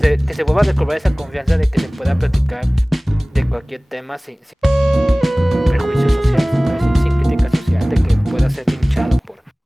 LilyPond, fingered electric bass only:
\new Staff \with { instrumentName = "Fingered electric bass" } { \clef bass \time 4/4 \key des \mixolydian \tempo 4 = 104 des,8 r16 ces,16 des,8 r4 f,16 r8. f,16 ces,16 | des,16 r16 ces,16 r8 aes,,16 r16 ces,16 r2 | des,8. r8 f,16 r16 des,16 r16 des16 r16 ces16 r16 des16 r16 ces,16 | des,8. r8 f,16 r16 f,16 aes,16 r16 des16 r8 des,16 r16 ces,16 | }